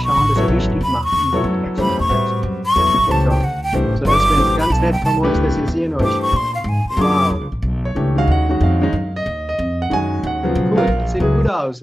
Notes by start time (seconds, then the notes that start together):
Already playing: B1
0.04 C#6
0.16 A1
0.36 F#3 B3 E4 A4 C#5
0.48 B1
0.59 A1
0.70 F#1
0.81 D#2 B5
1.04 C#6
1.12 E2
1.33 F#3 B3 E4 A4 C#5
1.44 F#2
1.66 muted upright bass stroke
1.77 G2 E3 A3 C#4 G4 C5 B5
1.89 F#2
2.00 E2 C#6
2.09 A2 G3 C4 F#4 B4 E5
2.43 F#2
2.66 C#6
2.76 E2 F#3 B3 E4 A4 C#5
2.87 B1
2.98 A1
3.07 C#2 E3 A3 C#4 G4 C5
3.11 A5
3.30 G5
3.40 D2 F#5
3.63 G5
3.73 C2 E3 A3 D4 G4 C5
3.84 A1
3.94 G1
4.05 G1 F#3 B3 E4 A4 D5 D6
4.37 A1 E3 A3 D4 G4 C5
4.60 B5
4.70 B1 A5
4.92 G5
5.02 C2 A5
5.23 E3 A3 D4 G4 B4
5.35 D2
5.45 C2
5.57 A1
5.68 E2
5.99 G2 E3 A3 D4 G4 C5
6.04 D6
6.22 C#6
6.33 A#2 C6
6.55 F5
6.64 G#2
6.69 G#5
6.85 C6, muted upright bass stroke
6.97 F#2 F#3 A#3 D4 F4 G#4
7.02 D6
7.30 D#2
7.41 C#2
7.52 A#1
7.62 B1
7.85 C#5
7.95 C#2 E3 A3 D4 G4
8.16 D#3 G#3 C#4 F#4 F5
8.27 D#2
8.32 F#5
8.49 D#3 G#3 C#4 F#4
8.61 F2 F5
8.81 D#3 G#3 C#4 D#4
8.93 F#2
9.16 D#5
9.26 D#2
9.49 D#5
9.59 F2
9.82 F#5
9.90 F#2 D#3 G#3 C#4 F#4 G#5
10.23 D#2 F#5
10.43 C#3 F3 F#3 B3
10.55 B1
10.76 F#3 B3 F4 A#4 F5
10.87 A#1
11.20 C#2 F#3 B3 E4 G#4